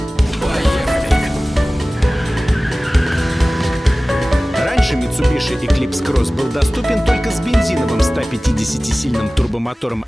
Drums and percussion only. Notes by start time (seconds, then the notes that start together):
0.08 closed hi-hat
0.19 kick, closed hi-hat, cowbell
0.42 closed hi-hat, cowbell
0.54 cross-stick, closed hi-hat
0.65 kick, closed hi-hat, cowbell
0.88 cross-stick, closed hi-hat
1.00 closed hi-hat
1.10 kick, closed hi-hat, cowbell
1.23 cross-stick
1.34 closed hi-hat
1.46 closed hi-hat
1.56 kick, cross-stick, closed hi-hat, cowbell
1.80 cross-stick, closed hi-hat
1.92 closed hi-hat
2.02 kick, closed hi-hat, cowbell
2.25 closed hi-hat, cowbell
2.37 cross-stick, closed hi-hat
2.48 kick, closed hi-hat, cowbell
2.72 cross-stick, closed hi-hat
2.84 closed hi-hat
2.95 kick, closed hi-hat, cowbell
3.06 cross-stick
3.18 closed hi-hat
3.30 closed hi-hat
3.40 kick, cross-stick, closed hi-hat, cowbell
3.63 cross-stick, closed hi-hat
3.75 closed hi-hat
3.86 kick, closed hi-hat, cowbell
4.10 closed hi-hat, cowbell
4.22 cross-stick, closed hi-hat
4.32 kick, closed hi-hat, cowbell
4.56 cross-stick, closed hi-hat
4.67 closed hi-hat
4.78 kick, closed hi-hat, cowbell
4.90 cross-stick
5.01 closed hi-hat
5.13 closed hi-hat
5.24 kick, cross-stick, closed hi-hat, cowbell
5.47 cross-stick, closed hi-hat
5.59 closed hi-hat
5.70 kick, closed hi-hat, cowbell
5.93 closed hi-hat, cowbell
6.05 cross-stick, closed hi-hat
6.16 kick, closed hi-hat, cowbell
6.39 cross-stick, closed hi-hat
6.51 closed hi-hat
6.62 kick, closed hi-hat, cowbell
6.74 cross-stick
6.84 closed hi-hat
6.97 closed hi-hat
7.07 kick, cross-stick, closed hi-hat, cowbell
7.30 cross-stick, closed hi-hat
7.42 closed hi-hat
7.53 kick, closed hi-hat, cowbell
7.77 closed hi-hat, cowbell
7.89 cross-stick, closed hi-hat
7.99 kick, closed hi-hat, cowbell
8.23 cross-stick, closed hi-hat
8.34 closed hi-hat
8.45 kick, closed hi-hat
8.57 cross-stick
8.68 closed hi-hat
8.80 closed hi-hat
8.91 kick, cross-stick, closed hi-hat
9.14 cross-stick, closed hi-hat
9.26 closed hi-hat
9.37 kick, closed hi-hat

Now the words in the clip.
Поехали! Раньше Mitsubishi Eclipse Cross был доступен только с бензиновым 150-сильным турбомотором